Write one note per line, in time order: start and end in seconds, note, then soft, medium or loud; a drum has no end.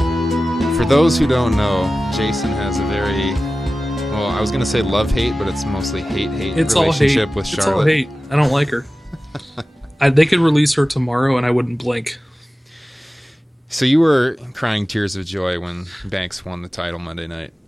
0.00 0.50 E2 loud
0.00 1.22 E3 medium
0.00 0.30 B3 medium
0.00 0.31 E4 medium
0.00 1.50 G4 medium
0.00 0.86 B4 medium
0.00 1.50 B4 medium
0.00 1.50 E5 medium
0.00 1.50 B5 medium
0.00 kick medium
0.31 0.91 B3 medium
0.31 closed hi-hat medium
0.31 maracas medium
0.46 maracas soft
0.60 1.54 E2 medium
0.60 1.53 E4 medium
0.60 snare medium
0.60 closed hi-hat medium
0.91 1.54 B3 medium
0.91 closed hi-hat medium
0.91 maracas medium
1.22 1.52 E3 medium
1.22 closed hi-hat medium
1.52 2.33 C#2 loud
1.52 1.82 C#3 medium
1.52 8.80 G#3 medium
1.52 8.80 C#4 medium
1.52 2.12 A#4 medium
1.52 8.80 F5 medium
1.52 kick loud
1.52 closed hi-hat medium
1.52 maracas medium
1.83 3.05 C#3 medium
1.83 closed hi-hat medium
1.99 maracas soft
2.12 2.75 C#4 medium
2.12 2.37 G#4 medium
2.12 closed hi-hat medium
2.12 maracas medium
2.29 maracas soft
2.38 3.01 G#4 medium
2.43 3.25 C#2 medium
2.43 4.26 F4 medium
2.43 snare medium
2.43 closed hi-hat medium
2.74 3.97 C#4 medium
2.74 closed hi-hat medium
2.74 maracas medium
3.02 3.32 A#4 medium
3.02 closed hi-hat medium
3.06 3.35 C#3 medium
3.31 4.52 C5 medium
3.31 closed hi-hat medium
3.36 4.17 C#2 loud
3.36 3.66 C#3 medium
3.36 kick loud
3.36 maracas medium
3.66 4.86 C#3 medium
3.66 kick medium
3.66 closed hi-hat medium
3.66 maracas soft
3.97 4.57 C#4 medium
3.97 closed hi-hat medium
3.97 maracas medium
4.13 maracas soft
4.27 5.09 C#2 medium
4.27 6.10 F4 medium
4.27 snare medium
4.58 5.79 C#4 medium
4.58 high tom medium
4.74 mid tom medium
4.87 5.17 C#3 medium
4.87 mid tom medium
5.04 floor tom medium
5.04 maracas soft
5.18 5.99 C#2 loud
5.18 5.47 C#3 medium
5.18 5.82 G#4 medium
5.18 kick loud
5.18 closed hi-hat medium
5.18 crash medium
5.18 maracas loud
5.48 6.71 C#3 medium
5.48 closed hi-hat medium
5.65 maracas soft
5.77 6.40 C#4 medium
5.77 6.08 F4 medium
5.77 closed hi-hat medium
5.77 maracas medium
5.96 maracas soft
6.10 6.90 C#2 medium
6.10 6.73 F4 medium
6.10 7.63 F4 medium
6.10 snare loud
6.10 closed hi-hat medium
6.41 7.62 C#4 medium
6.41 closed hi-hat medium
6.41 maracas medium
6.69 7.02 C#3 medium
6.69 6.98 G4 medium
6.69 closed hi-hat medium
7.00 7.82 C#2 loud
7.00 7.31 C#3 medium
7.00 8.20 G#4 medium
7.00 kick loud
7.00 closed hi-hat medium
7.00 maracas medium
7.32 8.53 C#3 medium
7.32 kick medium
7.32 closed hi-hat medium
7.62 8.22 C#4 medium
7.62 closed hi-hat medium
7.62 maracas medium
7.77 maracas soft
7.92 8.86 C#2 medium
7.92 8.84 F4 medium
7.92 snare medium
7.92 closed hi-hat medium
8.23 8.84 C#4 medium
8.23 closed hi-hat medium
8.23 maracas medium
8.54 8.84 C#3 medium
8.54 closed hi-hat medium
8.84 9.64 G1 loud
8.84 10.65 G2 medium
8.84 12.45 B4 medium
8.84 12.45 D5 medium
8.84 12.45 G5 medium
8.84 10.64 D6 medium
8.84 kick loud
8.84 closed hi-hat medium
8.84 maracas medium
8.88 9.49 B4 medium
9.14 10.34 D3 medium
9.14 closed hi-hat medium
9.30 maracas soft
9.44 10.04 B3 medium
9.44 closed hi-hat medium
9.44 maracas medium
9.49 10.34 G4 medium
9.60 maracas soft
9.75 10.56 G1 medium
9.75 11.27 D4 medium
9.75 snare loud
9.75 closed hi-hat medium
10.05 11.25 B3 medium
10.05 closed hi-hat medium
10.05 maracas medium
10.35 10.96 D3 medium
10.35 closed hi-hat medium
10.40 10.67 A4 medium
10.65 11.47 G1 loud
10.65 12.18 G2 medium
10.65 11.84 B4 medium
10.65 12.46 C#6 medium
10.65 kick loud
10.65 closed hi-hat medium
10.65 maracas medium
10.82 maracas soft
10.97 12.16 D3 medium
10.97 kick medium
10.97 closed hi-hat medium
11.12 maracas soft
11.27 11.86 B3 medium
11.27 closed hi-hat medium
11.27 maracas medium
11.42 maracas soft
11.57 12.37 G1 medium
11.57 12.48 D4 medium
11.57 snare loud
11.57 closed hi-hat medium
11.72 maracas soft
11.87 12.48 B3 medium
11.87 closed hi-hat medium
11.87 maracas medium
12.18 12.48 D3 medium
12.18 snare medium
12.34 floor tom medium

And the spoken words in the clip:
For those who don't know, Jason has a very well, I was going to say love hate, but it's mostly hate hate It's all hate. relationship with It's Charlotte. all hate. I don't like her. I, they could release her tomorrow, and I wouldn't blink. So you were crying tears of joy when Banks won the title Monday night.